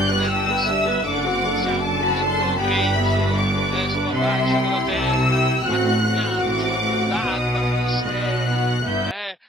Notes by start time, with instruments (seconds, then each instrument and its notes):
Already playing: double bass section G1, cello section G2, violin section D5
0.08 viola section B3 B4, violin section F#6
0.27 viola section D4 G4, violin section G5 E6
0.48 viola section B3 B4
0.65 viola section D4 G4, violin section E5
0.86 viola section B3 B4
1.04 double bass section F#1, cello section F#2, viola section D4 A4, violin section F#5 D6
1.24 viola section C4 F#4
1.43 viola section D4 A4
1.63 viola section C4 F#4
1.81 viola section D4 A4, violin section A5
2.01 viola section C4 F#4, violin section B5
2.20 viola section D4 A4, violin section C6
2.40 viola section C4 F#4
2.58 double bass section G1, cello section G2, viola section B3 G4, violin section G5 B5
2.77 viola section D4 B4
2.97 viola section B3 G4, violin section E5
3.17 viola section D4 B4
3.34 viola section B3 G4, violin section D5 D6
3.54 viola section D4 B4
3.73 viola section B3 G4
3.93 viola section D4 B4
4.12 double bass section C2, cello section C3, violin section E5 C6
4.51 viola section E4 G4, violin section G5
4.89 double bass section C2, cello section C3, violin section A5 E6
5.27 viola section E4 G4, violin section G5
5.64 double bass section A1, cello section A2, viola section C4 F#4, violin section F#5 F#6
6.03 viola section C4 F#4, violin section F#5
6.42 double bass section A1, cello section A2, violin section D6
6.81 viola section C4 F#4
7.21 double bass section B1, cello section B2, violin section D#6
7.62 viola section B3 F#4
8.02 double bass section B1, cello section B2, violin section D#5 F#6
8.43 viola section B3 F#4, violin section F#5
8.83 double bass section G1, cello section G2, viola section B3 E4, violin section E5 G6